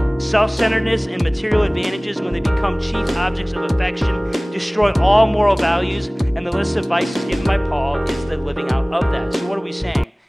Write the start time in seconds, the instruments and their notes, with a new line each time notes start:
Already playing: fingered electric bass C2, tine electric piano C3 G3 D4 D#4 F4 A#4
0.57 tine electric piano C3 G3 D4 D#4 F4 A#4, snare, closed hi-hat
1.20 kick, closed hi-hat
1.38 muted fingered electric bass stroke
1.51 fingered electric bass D#2, tine electric piano C3 G3 D4 D#4 F4 A#4, kick
1.83 snare, closed hi-hat
2.15 tine electric piano C3 G3 D4 D#4 F4 A#4
2.31 fingered electric bass G1
2.45 fingered electric bass F1, tine electric piano F3 D#4 G4 G#4 A#4, kick, closed hi-hat
2.94 tine electric piano F3 D#4 G4 G#4 A#4
3.07 snare, closed hi-hat
3.55 tine electric piano F3 D#4 G4 G#4 A#4
3.69 kick, closed hi-hat
3.88 muted fingered electric bass stroke
4.01 fingered electric bass G#1, tine electric piano F3 D#4 G4 G#4 A#4, kick
4.33 snare, closed hi-hat
4.82 fingered electric bass A#1
4.95 fingered electric bass C2, tine electric piano C3 G3 D4 D#4 F4 A#4, kick, closed hi-hat
5.57 tine electric piano C3 G3 D4 D#4 F4 A#4, snare, closed hi-hat
5.90 snare
6.19 kick, closed hi-hat
6.38 muted fingered electric bass stroke
6.52 fingered electric bass D#2, tine electric piano C3 G3 D4 D#4 F4 A#4, closed hi-hat
6.83 closed hi-hat
7.01 snare
7.13 tine electric piano C3 G3 D4 D#4 F4 A#4, snare, closed hi-hat
7.32 fingered electric bass G1, snare
7.45 fingered electric bass F1, tine electric piano F3 D#4 G4 G#4 A#4, kick, closed hi-hat
7.93 tine electric piano F3 D#4 G4 G#4 A#4
8.07 snare, closed hi-hat
8.56 tine electric piano F3 D#4 G4 G#4 A#4
8.69 kick, closed hi-hat
8.88 muted fingered electric bass stroke
9.01 fingered electric bass G#1, tine electric piano F3 D#4 G4 G#4 A#4, kick
9.33 snare, closed hi-hat
9.81 fingered electric bass A#1
9.95 fingered electric bass C2, tine electric piano C3 G3 D4 D#4 F4 A#4, kick, closed hi-hat